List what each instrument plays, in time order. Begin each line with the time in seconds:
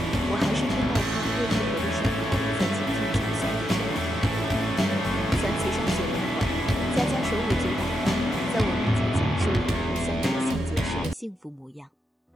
Already playing: overdriven electric guitar E2 B2 E3, distorted electric guitar E3 G3 B3 E4
0.13 fingered electric bass E1, overdriven electric guitar E2 B2 E3, kick, open hi-hat
0.40 fingered electric bass D2, overdriven electric guitar E2 B2 E3, snare, open hi-hat
0.69 fingered electric bass G#1, overdriven electric guitar E2 B2 E3, snare
0.82 floor tom
0.95 fingered electric bass A1, distorted electric guitar A2 E3 A3 C#4 E4, overdriven electric guitar A2 E3 A3, lead electric guitar A4, kick, open hi-hat, crash
1.22 fingered electric bass A1, overdriven electric guitar A2 E3 A3, open hi-hat
1.50 fingered electric bass A1, overdriven electric guitar A2 E3 A3, lead electric guitar B4, snare, open hi-hat
1.77 fingered electric bass E2, overdriven electric guitar A2 E3 A3, lead electric guitar C#5, open hi-hat
2.04 fingered electric bass A1, distorted electric guitar A2 E3 A3 C#4 E4, overdriven electric guitar A2 E3 A3, kick, open hi-hat
2.32 fingered electric bass A1, overdriven electric guitar A2 E3 A3, lead electric guitar C#5, kick, open hi-hat
2.59 fingered electric bass G2, overdriven electric guitar A2 E3 A3, lead electric guitar E5, snare, open hi-hat
2.87 fingered electric bass A1, overdriven electric guitar A2 E3 A3, lead electric guitar E5, open hi-hat
3.13 fingered electric bass A1, overdriven electric guitar A2 E3 A3, distorted electric guitar A2 E3 A3 C#4 E4, kick, open hi-hat
3.41 fingered electric bass A1, overdriven electric guitar A2 E3 A3, open hi-hat
3.68 fingered electric bass A1, overdriven electric guitar A2 E3 A3, snare, open hi-hat
3.94 fingered electric bass E2, overdriven electric guitar A2 E3 A3, open hi-hat
4.22 fingered electric bass A1, distorted electric guitar A2 E3 A3 C#4 E4, overdriven electric guitar A2 E3 A3, kick, open hi-hat
4.50 fingered electric bass A1, overdriven electric guitar A2 E3 A3, kick, open hi-hat
4.77 fingered electric bass G2, overdriven electric guitar A2 E3 A3, snare, open hi-hat
5.05 fingered electric bass F#1, overdriven electric guitar A2 E3 A3, open hi-hat
5.31 fingered electric bass E1, overdriven electric guitar E2 B2 E3, distorted electric guitar E3 G3 B3 E4, lead electric guitar A4, kick, open hi-hat
5.59 fingered electric bass E1, overdriven electric guitar E2 B2 E3, open hi-hat
5.86 fingered electric bass E1, overdriven electric guitar E2 B2 E3, lead electric guitar B4, snare, open hi-hat
6.13 fingered electric bass B1, overdriven electric guitar E2 B2 E3, open hi-hat
6.24 lead electric guitar E5
6.40 fingered electric bass E1, overdriven electric guitar E2 B2 E3, distorted electric guitar E3 G3 B3 E4, kick, open hi-hat
6.68 fingered electric bass E1, overdriven electric guitar E2 B2 E3, kick, open hi-hat
6.95 fingered electric bass D2, overdriven electric guitar E2 B2 E3, lead electric guitar D5, snare, open hi-hat
7.23 fingered electric bass E1, overdriven electric guitar E2 B2 E3, lead electric guitar E5, open hi-hat
7.50 fingered electric bass E1, overdriven electric guitar E2 B2 E3, distorted electric guitar E3 G3 B3 E4, kick, open hi-hat
7.78 fingered electric bass E1, overdriven electric guitar E2 B2 E3, open hi-hat
8.05 fingered electric bass E1, overdriven electric guitar E2 B2 E3, snare, open hi-hat
8.32 fingered electric bass B1, overdriven electric guitar E2 B2 E3, open hi-hat
8.58 fingered electric bass E1, overdriven electric guitar E2 B2 E3, distorted electric guitar E3 G3 B3 E4, kick
8.87 fingered electric bass E1, overdriven electric guitar E2 B2 E3, mid tom
9.00 mid tom
9.13 fingered electric bass D2, overdriven electric guitar E2 B2 E3, mid tom
9.41 fingered electric bass E1, overdriven electric guitar E2 B2 E3, floor tom
9.55 kick
9.68 fingered electric bass E1, distorted electric guitar E2, overdriven electric guitar E2, kick, ride
9.96 ride
10.23 fingered electric bass C2, distorted electric guitar C3, overdriven electric guitar C3, snare, ride
10.50 fingered electric bass E1, distorted electric guitar E2, overdriven electric guitar E2, ride
10.77 fingered electric bass E1, distorted electric guitar E2, overdriven electric guitar E2, kick, ride
11.04 fingered electric bass E1, overdriven electric guitar E2, distorted electric guitar E2, ride